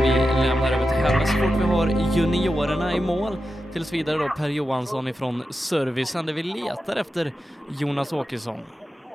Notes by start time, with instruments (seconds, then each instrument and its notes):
Already playing: sub bass C2, cello section C3, violin section E4, ambient pad G4 C5 E5, felt piano C6
1.02 sub bass G#1, double bass section G#1, cello section G#2, violin section C4, ambient pad D#4 G#4 C5
2.67 felt piano D5 D6
4.27 felt piano D5 D6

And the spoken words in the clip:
Vi lämnar över till henne så fort vi har juniorerna i mål. Tills vidare då Per Johansson ifrån servicen där vi letar efter Jonas Åkesson.